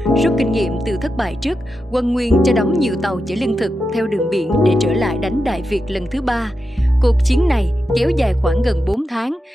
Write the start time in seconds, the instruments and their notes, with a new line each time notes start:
Already playing: grand piano G#4
0.05 upright bass A#1, grand piano G#3 A#3 C#4
0.11 grand piano E4
2.30 upright bass D#2, grand piano G3 B3 C#4 F#4
3.44 grand piano G4
3.80 grand piano A4
4.18 grand piano B4
4.49 upright bass G#1, grand piano G#3 B3
4.57 grand piano D#4 F#4
6.77 upright bass B1
7.33 grand piano G#4
7.89 upright bass C2, grand piano A#4
8.45 grand piano B4